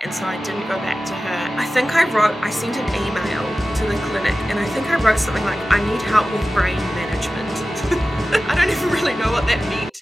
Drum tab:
CC |--------|--------|x-------|--------|
HH |--------|--------|--o-o-o-|o-o-o-o-|
SD |--------|--------|o-o-o-o-|o-o-o-o-|
BD |--------|--------|o---oo--|o---oo--|

CC |--------|--------|--------|
HH |o-o-o-o-|o-o-o-o-|o-o-o-o-|
SD |o-o-o-o-|o-o-o-o-|o-o-o-o-|
BD |o---oo--|o---oo--|o---oo--|